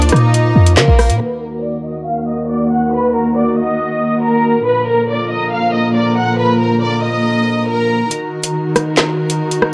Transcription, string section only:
0.00 1.17 F3 medium
0.00 1.17 A#3 medium
0.00 1.17 F4 loud
1.20 4.62 D#2 medium
1.20 4.62 D#3 medium
1.20 4.62 A#3 medium
1.20 4.62 F#4 medium
4.66 8.08 A#2 medium
4.66 8.08 D3 medium
4.66 8.08 F3 medium
4.66 8.08 A#4 medium
8.11 9.73 D#3 medium
8.11 9.73 D#4 medium
8.11 9.73 F#4 medium
8.11 9.73 A#4 medium

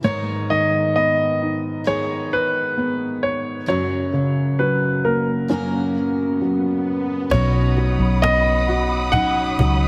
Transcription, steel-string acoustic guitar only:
0.03 1.83 G#2 medium
0.03 1.84 D#3 medium
0.03 1.85 G#3 medium
0.03 1.86 B3 medium
0.03 1.87 D#4 medium
0.07 1.89 A#4 medium
1.84 3.66 G#2 medium
1.84 3.67 D#3 medium
1.84 3.68 G#3 medium
1.84 3.68 B3 medium
1.84 3.69 D#4 medium
3.66 5.47 F#2 medium
3.66 5.48 C#3 medium
3.66 5.50 F#3 medium
3.66 5.52 C#4 medium
5.48 7.31 F#2 medium
5.48 7.29 C#3 medium
5.48 7.31 F#3 medium
5.48 7.32 A#3 medium
5.48 7.32 C#4 medium
5.53 7.33 A#4 medium
7.30 9.12 B2 medium
7.30 9.11 F#3 medium
7.30 9.13 C#4 medium
7.30 9.14 D#4 medium
7.34 9.14 F#4 medium
9.13 9.88 F#3 medium
9.13 9.88 C#4 medium
9.13 9.88 D#4 medium
9.13 9.88 F#4 medium

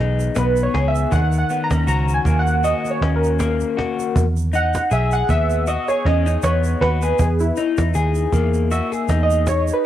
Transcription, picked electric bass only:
0.00 0.29 B1 medium
0.37 0.67 B1 medium
0.74 1.04 C#2 medium
1.12 1.42 D#2 loud
1.71 1.84 D#2 medium
1.88 2.18 C#2 medium
2.25 2.72 D#2 medium
3.01 3.62 D#2 loud
4.16 4.76 E2 loud
4.92 5.22 B1 medium
5.29 5.76 D#2 medium
6.05 6.36 E2 loud
6.43 6.74 E2 loud
6.81 7.12 D#2 medium
7.19 7.50 E2 loud
7.78 7.92 E2 medium
7.95 8.26 D#2 medium
8.33 8.80 E2 medium
9.09 9.70 E2 loud

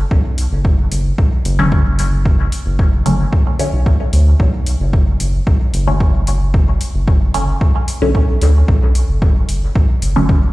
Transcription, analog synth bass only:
0.11 0.47 B1 loud
0.52 0.87 F#1 medium
0.91 1.13 F#1 medium
1.18 1.29 B1 medium
1.45 2.48 F#1 loud
2.66 3.02 F#1 medium
3.06 3.27 F#1 medium
3.73 4.09 B1 medium
4.13 4.35 D2 medium
4.40 4.76 B1 loud
4.80 5.16 F#1 medium
5.20 5.42 F#1 medium
5.47 5.58 B1 medium
5.74 6.77 F#1 loud
6.95 7.30 F#1 medium
7.34 7.56 F#1 medium
8.02 8.37 B1 medium
8.42 8.63 D2 medium
8.68 9.04 B1 loud
9.09 9.45 F#1 medium
9.49 9.70 F#1 medium
9.76 9.87 B1 medium
10.02 10.53 F#1 loud

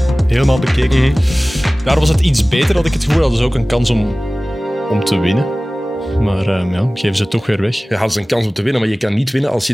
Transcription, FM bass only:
0.00 0.26 C2 medium
0.43 0.53 C2 medium
0.82 1.11 C2 medium
1.17 1.48 C2 medium
1.55 1.62 G1 medium
1.90 2.21 C2 medium
2.39 2.48 C2 loud
2.77 3.07 G1 medium
3.12 4.54 G1 medium

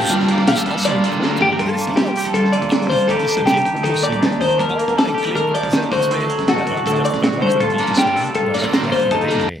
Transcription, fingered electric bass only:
0.01 0.09 F2 medium
0.09 0.33 G2 loud
0.37 0.45 G2 medium
0.57 0.65 G2 medium
0.76 0.83 G2 medium
0.95 1.02 G3 medium
1.04 1.19 A#2 medium
1.22 1.38 D2 loud
1.40 1.48 F2 medium
1.60 1.75 G2 medium
1.87 2.03 C3 medium
2.25 2.33 F2 medium
2.34 2.50 G3 medium
2.62 2.78 A#2 medium
2.80 2.88 G2 medium
2.90 3.06 G3 medium
3.09 3.25 D#2 medium
3.37 3.53 G2 medium
3.74 3.82 D2 medium
3.84 4.00 D#3 medium
4.13 4.29 G2 medium
4.30 4.39 D#2 medium
4.41 4.57 D#3 medium
4.59 4.75 D#2 medium
4.88 5.04 F2 medium
5.26 5.33 A#1 medium
5.35 5.51 D#3 medium
5.63 5.79 D#2 medium
5.82 5.89 D#2 medium
5.91 6.07 D2 medium
6.11 6.26 D2 medium
6.38 6.54 F#2 medium
6.75 6.83 C2 medium
6.86 7.02 D3 medium
7.14 7.29 F#2 medium
7.32 7.40 D2 medium
7.43 7.58 D2 medium
7.60 7.76 G1 medium
7.88 8.04 C2 medium
8.27 8.34 F1 medium
8.35 8.51 G2 medium
8.64 8.80 A#1 medium
8.82 8.90 G1 medium
8.92 9.08 G2 medium
9.11 9.27 D#2 medium
9.40 9.49 G2 medium

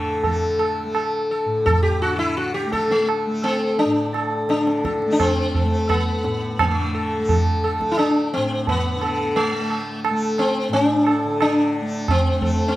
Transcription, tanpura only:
0.00 1.45 A2 medium
0.00 2.04 D3 medium
0.00 0.24 A3 medium
0.24 0.84 A3 medium
0.84 2.66 A3 medium
1.45 3.84 A2 medium
2.05 4.45 D3 medium
2.66 3.26 A3 medium
3.26 5.06 A3 medium
3.85 6.24 A2 soft
4.45 6.59 D3 soft
5.06 5.64 A3 medium
5.64 7.18 A3 medium
6.24 8.36 A2 medium
6.59 8.94 D3 medium
7.18 7.78 A3 medium
7.78 9.52 A3 medium
8.36 10.68 A2 medium
8.94 11.24 D3 medium
9.52 10.11 A3 soft
10.11 11.81 A3 medium
10.69 12.76 A2 medium
11.25 12.76 D3 medium
11.81 12.40 A3 medium
12.40 12.76 A3 medium

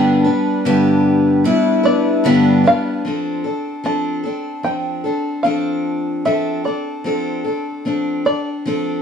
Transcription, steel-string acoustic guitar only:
0.00 0.26 G2 medium
0.00 0.26 D3 medium
0.00 0.26 G3 medium
0.00 0.25 B3 medium
0.00 0.25 D4 loud
0.00 0.23 B4 medium
0.24 0.65 G3 soft
0.24 0.65 B3 soft
0.24 0.65 D4 medium
0.24 0.65 B4 medium
0.65 1.46 G2 medium
0.65 1.46 D3 medium
0.65 1.43 G3 medium
0.65 1.44 B3 medium
0.65 1.45 D4 medium
0.65 1.46 B4 medium
1.44 1.85 G3 medium
1.44 1.84 B3 medium
1.44 1.84 D4 medium
1.44 1.82 B4 medium
1.83 2.23 G3 soft
1.83 2.24 B3 medium
1.83 2.25 D4 medium
1.83 2.25 B4 medium
2.24 2.65 G2 medium
2.24 2.66 D3 medium
2.24 2.65 G3 medium
2.24 2.65 B3 loud
2.24 2.64 D4 loud
2.24 2.63 B4 loud
2.64 3.04 G3 medium
2.64 3.06 B3 medium
2.64 3.06 D4 medium
2.64 3.05 B4 medium
3.05 3.45 F3 medium
3.05 3.46 C4 medium
3.05 3.45 D4 medium
3.05 3.43 A4 medium
3.44 3.83 C4 soft
3.44 3.84 D4 soft
3.44 3.85 A4 soft
3.84 4.25 F3 medium
3.84 4.25 C4 medium
3.84 4.24 D4 medium
3.84 4.22 A4 medium
4.24 4.63 C4 soft
4.24 4.64 D4 soft
4.24 4.65 A4 soft
4.63 5.04 F3 medium
4.63 5.05 C4 soft
4.63 5.04 D4 soft
4.63 5.03 A4 medium
5.04 5.43 C4 soft
5.04 5.45 D4 soft
5.04 5.45 A4 soft
5.44 6.24 F3 medium
5.44 6.25 C4 medium
5.44 6.26 D4 medium
5.44 6.26 A4 medium
6.25 6.65 F3 medium
6.25 6.65 C4 medium
6.25 6.65 D4 medium
6.25 6.63 A4 medium
6.64 7.04 C4 soft
6.64 7.05 D4 soft
6.64 7.05 A4 soft
7.04 7.45 F3 medium
7.04 7.45 C4 medium
7.04 7.45 D4 medium
7.04 7.43 A4 medium
7.44 7.85 C4 soft
7.44 7.85 D4 medium
7.44 7.85 A4 medium
7.85 8.25 F3 soft
7.85 8.25 C4 medium
7.85 8.25 D4 medium
7.85 8.24 A4 medium
8.25 8.66 C4 soft
8.25 8.66 D4 soft
8.25 8.65 A4 soft
8.66 9.01 F3 medium
8.66 9.01 C4 medium
8.66 9.01 D4 medium
8.66 9.01 A4 medium

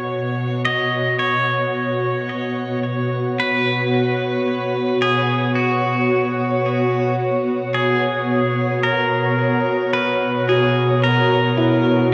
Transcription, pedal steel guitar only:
0.00 0.65 C#5 medium
0.65 1.19 D#5 medium
1.19 2.79 C#5 medium
3.40 5.07 B4 medium
5.02 5.58 G#4 medium
5.55 7.15 F#4 medium
7.74 8.83 G#4 medium
8.83 9.93 A#4 medium
9.93 10.48 B4 medium
10.49 11.04 G#4 medium
11.04 12.08 A#4 medium

